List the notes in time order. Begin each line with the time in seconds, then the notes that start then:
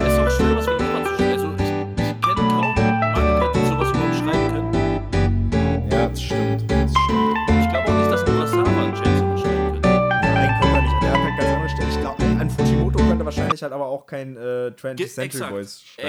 0.00 C2 D3 A3 C4 F#4 A4 D5
0.27 B4
0.39 D2 D3 A3 C4 F#4 A4
0.68 B4
0.79 E2 E3 B3 D4 G4 A4
1.06 G4
1.18 F#2 E3 B3 D4 G4
1.58 G2 E3 B3 D4 G4
1.97 A2 E3 B3 D4 G4
2.24 D6
2.36 B2 F#3 A3 D4 F#4 B5
2.63 A5
2.76 A2 B2 F#3 A3 D4 F#4 G5
3.02 E5
3.15 D2 B2 F#3 A3 D4 F#4 D5
3.42 B4
3.54 C2 B2 F#3 A3 D4 F#4 A4
3.81 G4
3.94 B1 E3 B3 D4 E4 G4
4.20 E4
4.33 A1 E3 B3 D4 G4
4.73 G1 E3 B3 D4 G4
5.12 F#1 E3 B3 D4 G4
5.52 E1 E3 A3 C#4 G4
5.91 B1 E3 A3 C#4 G4
6.30 A1 E3 A3 C#4 G4
6.69 C#2 E3 A3 C#4 G4
6.96 C6
7.08 D2 D3 A3 C4 F#4 A4 B5
7.36 A5
7.47 E2 D3 A3 C4 F#4 A4 F5
7.75 E5
7.86 F#2 D3 A3 C4 F#4 A4 D5
8.13 B4
8.26 A2 D3 A3 C4 F#4 A4
8.53 F4
8.65 G2 D3 F#3 B3 D4 E4 G4
8.93 G4
9.05 F#2 D3 F#3 B3 D4 G4
9.44 D2 D3 F#3 B3 D4 G4
9.83 B1 D3 F#3 B3 D4 G4 D5
10.11 G5
10.23 A1 E3 G3 C#4 E4 A4 A5
10.36 G5
10.49 A5
10.61 C#2 E3 G3 C#4 E4 A4 B5
10.75 A5
10.87 B5
11.01 B1 E3 G3 C#4 E4 A4
11.15 B5
11.28 A5
11.40 C#2 E3 G3 C#4 E4 A4
11.80 D2 D3 A3 C4 F#4 A4
12.06 muted upright bass stroke
12.19 B1 D3 A3 C4 F#4 A4
12.58 C2 D3 A3 C4 F#4 A4
12.98 D2 D3 A3 C4 F#4 A4
13.37 G2 D3 F#3 B3 D4 G4